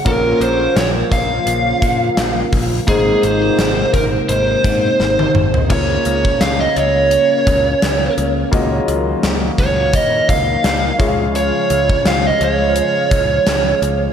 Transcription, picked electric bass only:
X:1
M:4/4
L:1/16
Q:"Swing 16ths" 1/4=85
K:Bbm
V:1 name="Picked electric bass" clef=bass
B,,,2 B,,,2 B,,,2 B,,,2 B,,,2 B,,2 B,,,2 B,,,2 | A,,,2 A,,,2 A,,,2 A,,,2 A,,,2 A,,2 A,,,2 A,,,2 | D,,2 D,,2 D,,2 D,,3 z D,,2 D,,2 D,,2 | D,,2 D,,2 D,,2 D,,3 z D,,2 D,,2 D,,2- |
D,,2 D,,2 D,,2 D,,3 z D,,2 D,,2 D,,2 |]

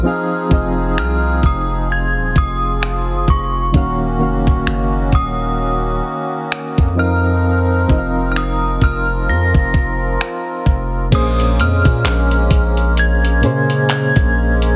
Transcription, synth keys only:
X:1
M:4/4
L:1/8
Q:"Swing 16ths" 1/4=65
K:Bbm
V:1 name="Synth keys"
[F,CEAf] [F,CEAe]3 z4 | [E,B,DGf] [E,B,DGf]3 z3 [F,CEBf]- | [F,CEBf] [F,CEBef]3 z4 | [B,,B,DAc]3 z2 [B,,B,DAc]2 z |]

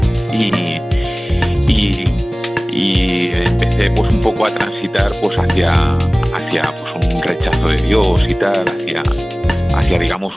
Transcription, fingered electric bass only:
X:1
M:4/4
L:1/16
Q:1/4=118
K:Bbdor
V:1 name="Fingered electric bass" clef=bass
B,,, z8 z F,,,2 D,,2 B,,, z | B,,, z8 z2 B,,,4- B,,, | B,,, z8 z F,,,6 | B,,, z8 z2 B,,,4- B,,, |
B,,, z8 z F,,,2 D,,2 B,,, z |]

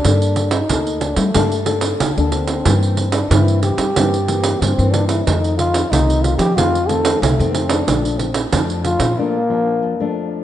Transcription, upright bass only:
X:1
M:4/4
L:1/16
Q:1/4=92
K:Bb
V:1 name="Upright bass" clef=bass
G,,4 D,,3 G, G,,4 D,, D,,3 | G,,4 G,,3 G, G,,4 G,, G,,3 | F,,4 C,,3 F, F,,4 C,, F,,3 | B,,,4 F,,3 B,, z8 |]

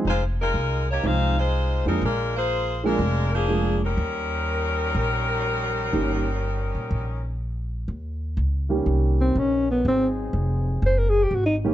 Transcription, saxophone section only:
X:1
M:4/4
L:1/8
Q:"Swing" 1/4=123
K:Ebmix
V:1 name="Saxophone section"
[A,EFc] [A,EFB]2 [B,EGd] [EAcf] [A,EFc]2 [G,CEB] | [A,=DFB] [B,FAc]2 [A,DFB]2 [F,B,DA]2 [G,_DEB]- | [G,DEB]8- | [G,DEB]6 z2 |
z8 | z8 |]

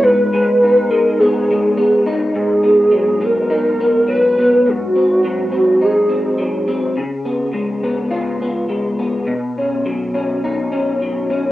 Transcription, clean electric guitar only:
X:1
M:4/4
L:1/8
Q:"Swing 16ths" 1/4=104
K:G#m
V:1 name="Clean electric guitar"
G,, G, D G, B, G, B, D | [K:G#dor] G,, B, F, B, D B, F, B, | G,, ^B, F, B, D B, F, B, | C, B, G, B, E B, G, B, |
B,, C F, C D C F, C |]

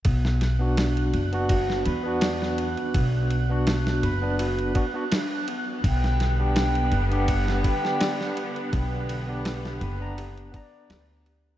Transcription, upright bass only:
X:1
M:4/4
L:1/8
Q:"Swing 16ths" 1/4=83
K:Bm
V:1 name="Upright bass" clef=bass
B,,,3 F,,,2 E,,2 z | B,,,3 F,,,2 z3 | B,,,3 F,,,2 z3 | B,,,3 F,,,2 z D,,2 |]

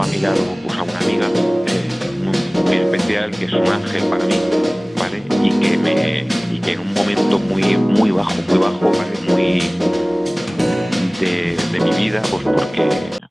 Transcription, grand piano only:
X:1
M:4/4
L:1/8
Q:"Swing" 1/4=182
K:Ebm
V:1 name="Grand piano"
z [G,DEFB] z4 [G,DEFB]2 | [G,DEFB] z6 [G,DEFB] | [G,DEFB] z4 [G,DEFB] z2 | [G,DEFB]3 [G,DEFB] z4 |
[A,CEGB]3 [A,CEGd] z4 | z3 [A,CEGB] z2 [A,CEGA]2 | z3 [G,DEFB] z [G,DEFB] z2 | [G,DEFB] z2 [G,DEFB]3 z2 |
[=A,D^D^F=B] z6 [A,_D^DFB] | z3 [=A,D^D^F=B] z [A,_D^DFB] z2 |]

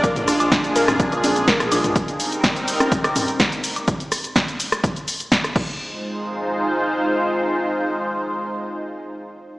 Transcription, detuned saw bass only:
X:1
M:4/4
L:1/16
Q:1/4=125
K:Fdor
V:1 name="Detuned saw bass" clef=bass
z B,,, B,,, B,,, z B,,, B,,, B,,, z B,,, B,,, B,,, z B,,, B,,, B,,, | z16 | z16 | z16 |
z16 |]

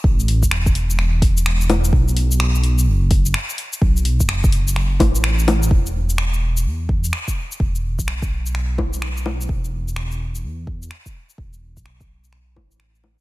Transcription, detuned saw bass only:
X:1
M:4/4
L:1/16
Q:"Swing 16ths" 1/4=127
K:Bphr
V:1 name="Detuned saw bass" clef=bass
A,,,3 E,,,12- E,,, | B,,,8 F,,,4 z4 | B,,,3 F,,,6- F,,, A,,,6 | E,,,8 E,,4 z4 |
E,,,3 B,,,12- B,,, | E,,,8 E,,4 z4 | E,,,3 B,,,4- B,,, B,,,2 A,,,6 |]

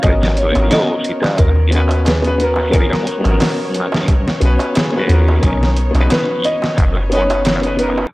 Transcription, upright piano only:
X:1
M:4/4
L:1/16
Q:"Swing 16ths" 1/4=89
K:Abdor
V:1 name="Upright piano"
[CDGB]3 [CDGB]6- [CDGB] [CDGc] z2 [CDGc] [CDGB]2 | [CDGB]3 [CDGB]6- [CDGB] [CDGc] z2 [CDGc] [CDGB]2 | [=B,^C^D^A]3 [B,CD=B]6- [B,CDB] [B,CDB] z2 [B,CDB] [B,CDA]2 |]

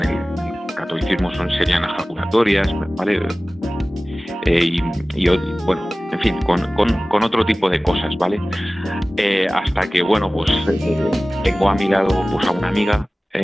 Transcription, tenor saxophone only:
X:1
M:4/4
L:1/16
Q:"Swing 16ths" 1/4=92
K:Ebmix
V:1 name="Tenor saxophone"
D2 F2 E2 C E6- E z2 | z16 | B2 A2 G4 F4 z4 | z16 |
z2 E4 F2 G2 A2 B3 z |]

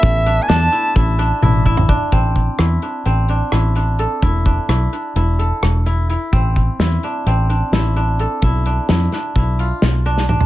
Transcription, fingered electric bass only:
X:1
M:9/8
L:1/8
Q:3/8=86
K:Am
V:1 name="Fingered electric bass" clef=bass
A,,,2 E,, z A,,,2 A,,,3 | A,,,2 E,, z A,,,2 A,,,3 | E,,,2 B,,, z E,,,2 E,,,3 | A,,,2 E,, z A,,,2 A,,,3 |
B,,,2 F,, z B,,,2 B,,,3 |]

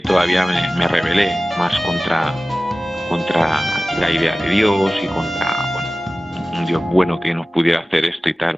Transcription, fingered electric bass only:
X:1
M:7/8
L:1/8
Q:1/4=125
K:none
V:1 name="Fingered electric bass" clef=bass
F,,,2 C,,2 F,,,3 | F,,,2 C,,2 F,,,3 | G,,,2 D,,2 G,,,3 | F,,,2 C,,2 F,,,3 |
F,,, z6 |]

